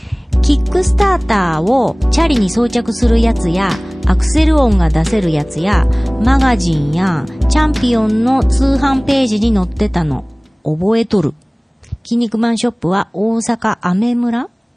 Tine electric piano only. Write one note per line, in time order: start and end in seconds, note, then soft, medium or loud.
0.31 0.58 E2 medium
0.31 0.59 G3 medium
0.31 0.59 B3 medium
0.31 0.60 D4 medium
0.36 0.60 F#4 medium
0.66 1.65 E2 medium
0.66 1.65 G3 medium
0.66 1.66 B3 medium
0.66 1.66 D4 medium
0.71 1.67 F#4 medium
1.99 2.75 E2 medium
1.99 2.75 G3 medium
1.99 2.76 B3 medium
1.99 2.76 D4 medium
2.04 2.77 F#4 medium
3.01 3.28 E2 medium
3.01 3.29 G3 medium
3.01 3.29 B3 medium
3.01 3.30 D4 medium
3.06 3.30 E4 medium
3.34 4.33 E2 medium
3.34 4.34 G3 medium
3.34 4.34 B3 medium
3.34 4.35 D4 medium
3.38 4.36 F#4 medium
5.07 5.25 F#4 medium
5.07 5.25 B4 medium
5.26 5.57 A4 medium
5.26 5.57 D5 medium
5.58 5.90 F#4 medium
5.58 5.90 B4 medium
5.70 5.97 A2 medium
5.70 5.98 G3 medium
5.70 5.98 B3 medium
5.70 5.99 C4 medium
5.75 6.00 E4 medium
6.03 7.03 A2 medium
6.03 7.03 G3 medium
6.03 7.04 B3 medium
6.03 7.04 C4 medium
6.08 7.05 E4 medium
7.39 8.14 A2 medium
7.39 8.15 G3 medium
7.39 8.15 B3 medium
7.39 8.16 C4 medium
7.44 8.17 E4 medium
8.39 8.67 A2 medium
8.39 8.67 G3 medium
8.39 8.68 B3 medium
8.39 8.68 C4 medium
8.44 8.69 F#4 medium
8.74 9.73 A2 medium
8.74 9.74 G3 medium
8.74 9.74 B3 medium
8.74 9.75 C4 medium
8.79 8.85 D#4 medium
8.86 9.79 E4 medium
10.08 10.83 A2 medium
10.08 10.84 G3 medium
10.08 10.85 B3 medium
10.08 10.85 C4 medium
10.13 10.19 D4 medium
10.19 10.89 E4 medium